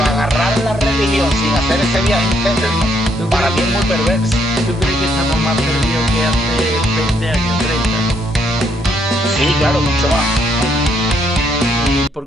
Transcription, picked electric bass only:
X:1
M:4/4
L:1/8
Q:1/4=119
K:none
V:1 name="Picked electric bass" clef=bass
A,,, _B,,, A,,, ^C,,2 A,,, C,, B,,, | A,,, _B,,, E,, A,,, A,,, F,, B,,, A,,, | A,,, _B,,, A,,, ^C,,2 A,,, C,, B,,, | A,,, _B,,, E,, A,,, A,,, F,, B,,, A,,, |
A,,, _B,,, A,,, G,,2 D,,2 ^C,, | A,,, _B,,, D,, A,,, F,, D,, B,,, ^C,, |]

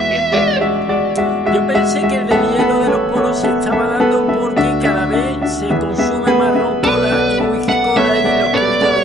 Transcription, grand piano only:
X:1
M:4/4
L:1/8
Q:"Swing 16ths" 1/4=106
K:Bdor
V:1 name="Grand piano"
[G,Fe] [G,Fd] [G,Fe] [G,Fd] [G,Fe] [G,Fe] [G,Fe] [G,Fe] | [B,Ae] [B,AB] [B,Ac] [B,Ac] [B,Ae] [B,Ae] [B,AB] [B,Ae] | [DFe] [DFe] [DFe] [DFe] [B,Ge] [B,Ge] [B,GB] [B,Ge] | [B,Ad] [B,Ad] [B,Ae] [B,Ae] [B,Ac] [B,Ad] [B,AB] [B,Ad] |]
V:2 name="Grand piano" clef=bass
[E,,E,]6- [E,,E,] z | [A,,,A,,]8 | [D,,D,]4 [E,,E,]4 | [B,,,B,,]8 |]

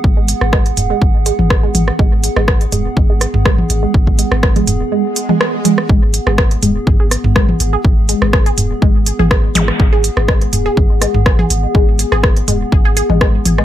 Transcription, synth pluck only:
X:1
M:4/4
L:1/16
Q:"Swing 16ths" 1/4=123
K:G#m
V:1 name="Synth pluck" clef=bass
z G, z2 G, z2 G, z2 G, z2 G, z2 | G, z2 G, z2 G, z2 G, z2 G, z2 G, | z2 G, z2 G, z2 G, z2 G, z2 G, z | G, z2 G z2 G, z2 G z2 G, z2 G |
z2 G, z2 G z2 G, z2 G z2 G, z | z G z2 G, z2 G z2 G, z2 G z2 | G, z2 G z2 G, z2 G G G, G, z2 G, |]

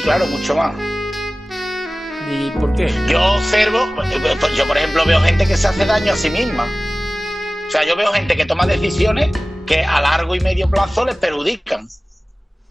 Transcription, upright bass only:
X:1
M:4/4
L:1/16
Q:"Swing 16ths" 1/4=84
K:Ebphr
V:1 name="Upright bass" clef=bass
A,,,6- A,,, z6 z =B,,,2- | =B,,,3 z3 ^F,,,6 =F,,,4 | =E,,,6- E,,, z6 ^G,,, =E,,2 | E,,3 z3 D,,6- D,, z3 |]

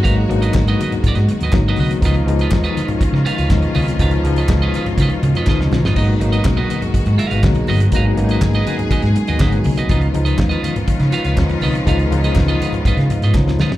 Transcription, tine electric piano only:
X:1
M:4/4
L:1/8
Q:1/4=122
K:C#mix
V:1 name="Tine electric piano"
z8 | z8 | z8 | z8 |
z8 | z8 | z3 f e d c z |]
V:2 name="Tine electric piano"
[F,A,B,D] [F,A,B,=D^D]3 z2 [F,A,B,D] z | [E,G,B,D] [E,G,B,D]3 z2 [E,G,B,D] z | [E,G,B,D] [E,G,B,D]3 z2 [E,G,B,D] z | [F,A,B,D] [F,A,B,D]3 z2 [F,A,B,D] z |
[F,A,B,D] [F,A,B,CD]3 z2 [F,A,B,D] z | [E,G,B,D] [E,G,B,D]3 z2 [E,G,B,D] z | [E,G,B,D] [=E,^E,G,B,D]3 z2 [E,G,B,D] z |]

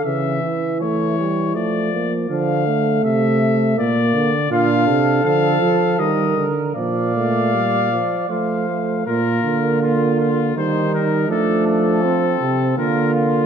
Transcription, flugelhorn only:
X:1
M:3/4
L:1/8
Q:1/4=81
K:Dm
V:1 name="Flugelhorn"
z6 | z6 | [K:Bb] F A3 B2 | d4 c2 |
F2 F2 E2 | D2 C2 F2 |]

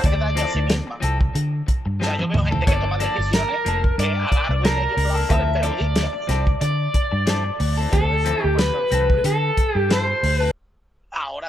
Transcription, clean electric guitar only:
X:1
M:4/4
L:1/16
Q:"Swing 16ths" 1/4=91
K:Dm
V:1 name="Clean electric guitar"
z2 [F,CEA] z3 [F,CEA] z4 z [F,CEA] z2 [CEA] | [F,B,DA] z [F,B,DA] z3 [F,B,DA] z4 z [F,B,DA] z2 [B,DA] | [F,CEA] z [F,CEA] z3 [F,CEA] z4 z [F,CEA] z2 [CEA] | z2 [F,CEA] z3 [F,CEA] z4 z [F,CEA] z2 [CEA] |]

